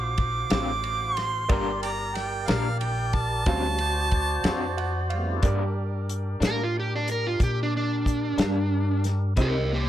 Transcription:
Already playing: A#1 F#4 C5 F5 D6
0.18 kick, ride
0.50 A1 D3 F#3 C4 F4, snare, ride
0.84 ride
1.17 C6, snare, ride
1.49 G1 G3 A#3 D4 G4 A#4 D5, kick, ride
1.82 D5 G5 A#5, ride
2.15 G5, snare, ride
2.48 A#1 G3 A#3 D4 A#4 F5, snare, ride
2.80 G5, ride
3.13 A5, kick, ride
3.46 D2 D3 F#3 G3 C4 C#4 F4 F#4 C5 F5, kick, ride
3.78 F#4 C5 D5, ride
4.11 kick, ride
4.44 F2 D3 F#3 C4 F4, snare, ride
4.77 F#5, ride
5.10 G3 F5, ride
5.17 A3 B3
5.21 C4 D4
5.27 E4 F4
5.32 G4
5.36 A4 B4
5.40 G2 G3 A#3 D4 G4 A#4 C5 D5, kick, closed hi-hat
6.09 closed hi-hat
6.40 G2 A2 G3 A#3 D4, snare, closed hi-hat
6.47 A#4
6.63 F4
6.80 G4
6.96 D4
7.08 A#4, closed hi-hat
7.27 F4
7.40 A#2 G4, kick, closed hi-hat
7.63 D4
7.77 D4
8.06 kick, closed hi-hat
8.38 G2 G3 A#3 D4, snare, closed hi-hat
9.04 snare, closed hi-hat
9.36 C2 C3 G3 G#3 C4 C#4 D#4 E4 G4 C5 D#5, kick, closed hi-hat
9.41 G4 A#4
9.73 A#3 C4 D#4 G4

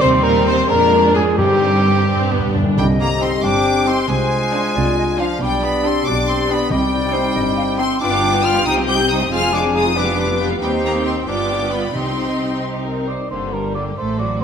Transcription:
0.00 D#2 C3 G3 C4 D#4 C5
0.22 A#2 A#4
0.46 C3 C5
0.68 F2 A#2 G#3 D4 A#4
1.14 G#2 G#4
1.37 G2 G3 C4 D#4 G4
2.08 G2 C4 D4
2.16 G2
2.23 G2
2.32 G2 B3
2.39 G2
2.47 G2
2.54 G2 D4
2.63 G2
2.77 C2 C3 G3 C4 G4 D#5 G5
3.00 A#3 A#5
3.20 C4 D#4 G4 G5 C6
3.43 G1 G2 D4 G5 D6
3.87 C4 D#4 G4 G5 C6
4.08 C2 C3 G#3 D4 F4 C5 G#5
4.53 D4 F4 D5
4.75 C2 C3 D5
4.98 D#5
5.19 F3 D4 F4 D5 F5
5.41 B1 B2 G3 G4 D5 G5
5.64 B3 B5
5.84 C4 D4 G4 G5 C6
6.06 B1 B2 D4 D5 D6
6.29 C4 C6
6.49 B3 D4 G4 G5 B5
6.70 C2 C3 G3 C4 D#4 D#5 G5
6.92 D5
7.13 C4 D#4 G4 C5 G5
7.35 G1 G2 D#5
7.57 F5
7.78 C4 D#4 G4 G5 C6
8.00 G1 G2 B3 D4 F4 B4 G5 D6
8.12 B3 D4 G4 F5
8.23 D4 F4 B4 G5
8.33 B3 D4 G4 F5
8.44 D4 F4 B4 G5 F6
8.55 B3 D4 G4 F5
8.66 C2 C3 G3 C4 D#4 G4 C5 G5 D#6
8.77 C4 G4 D#5
8.88 G3 D#4 G4 C5 G5 G6
8.99 C4 G4 D#5
9.09 G3 D#4 C5 G5 D#6
9.21 C4 G4 D#5
9.31 F1 F2 G#3 F4 G#4 F5 G#5 F6
9.42 C4 F4 G#4 G#5
9.53 G#3 D4 F4 G#4 F5 D6
9.63 C4 F4 G#4 G#5
9.74 G#3 D#4 F4 G#4 F5 D#6
9.85 C4 F4 G#4 G#5
9.94 G3 B3 D4 F4 G4 B4 G5 D6
10.05 B3 F4 G4 F5
10.16 G3 D4 F4 G5
10.28 B3 F4 G4 F5
10.38 G3 D4 F4 G5
10.49 B3 F4 G4 F5
10.61 D#2 G3 C4 D#4 G4 C5 G5
10.83 A#3 A#5
11.06 C4 C6
11.27 G1 G2 B3 D4 F4 G4 D5 G5 D6
11.72 B3 B5
11.94 C2 C3 C4 D#4 G4 D#5 G5 C6
12.64 G4 C5
12.86 A#4
13.08 C5 D5
13.30 G1 G2 D3 A#3 G4 C5
13.53 G3 D4 A#4
13.74 D3 A#3 G4 D5
13.97 A1 A2 A3 A4 C5
14.19 F#3 C4 F#4 D5

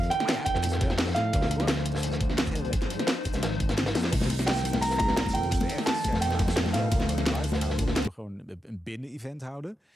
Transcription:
Already playing: F2 F3 D#4 A4 F5
0.03 closed hi-hat
0.10 G5, closed hi-hat
0.20 snare, closed hi-hat
0.28 snare, closed hi-hat
0.45 G5, kick, closed hi-hat
0.54 F2, snare
0.63 closed hi-hat
0.72 snare
0.81 F2, kick, snare, closed hi-hat
0.90 snare
0.98 snare, closed hi-hat, open hi-hat
1.07 snare
1.14 A2 F5, snare, closed hi-hat
1.33 D2 D4 C5, kick, closed hi-hat
1.41 snare
1.51 closed hi-hat
1.60 snare, closed hi-hat
1.68 snare, closed hi-hat
1.76 snare
1.85 closed hi-hat
1.95 D2, snare
2.03 closed hi-hat
2.12 snare
2.20 D2, kick, closed hi-hat
2.29 snare
2.38 snare, closed hi-hat
2.47 kick
2.55 closed hi-hat
2.65 closed hi-hat
2.73 D#4, kick, closed hi-hat
2.82 snare, closed hi-hat
2.90 closed hi-hat
2.99 snare, closed hi-hat
3.07 snare, closed hi-hat
3.25 kick, closed hi-hat
3.34 C#2, snare, closed hi-hat
3.43 G#1, snare, closed hi-hat
3.51 snare
3.60 kick, closed hi-hat
3.69 snare, closed hi-hat
3.77 snare, closed hi-hat
3.86 snare, closed hi-hat
3.95 F2, snare, closed hi-hat, high tom
4.03 snare
4.12 C2 D#3 C4 A#4, kick, closed hi-hat, ride, crash, muted conga
4.21 snare, high conga
4.30 closed hi-hat, ride, muted conga
4.39 snare, closed hi-hat
4.46 G5, snare, closed hi-hat, ride, high conga
4.56 snare, muted conga
4.65 closed hi-hat, ride
4.73 C2, snare, muted conga, high conga
4.81 A#5, closed hi-hat, ride
4.91 snare
4.98 C2 A#5, kick, closed hi-hat, ride, muted conga, high conga
5.08 snare
5.17 snare, closed hi-hat, ride, muted conga
5.26 kick, high conga
5.34 F2 F3 D#4 A4 G5, closed hi-hat, ride
5.43 closed hi-hat, muted conga
5.51 kick, closed hi-hat, ride
5.60 closed hi-hat, muted conga, high conga
5.69 closed hi-hat, ride
5.78 snare, closed hi-hat
5.86 A5, snare, closed hi-hat, ride, muted conga, high conga
6.04 kick, closed hi-hat, ride, muted conga
6.13 F2, snare, high conga
6.21 G5, closed hi-hat, ride
6.30 snare, muted conga
6.39 F2, kick, snare, closed hi-hat, ride, high conga
6.48 snare, muted conga
6.56 snare, closed hi-hat, open hi-hat, ride
6.65 snare, high conga
6.73 A2 F5, snare, closed hi-hat, ride, muted conga
6.91 D2 D4 C5, kick, closed hi-hat, ride, muted conga
7.00 snare, high conga
7.09 closed hi-hat, ride
7.18 snare, closed hi-hat, muted conga
7.26 snare, closed hi-hat, ride, high conga
7.35 snare, muted conga
7.43 closed hi-hat, ride
7.52 D2, snare, high conga
7.61 closed hi-hat, ride, muted conga
7.70 snare
7.78 D2, kick, closed hi-hat, ride, muted conga, high conga
7.88 snare
7.96 snare, closed hi-hat, ride

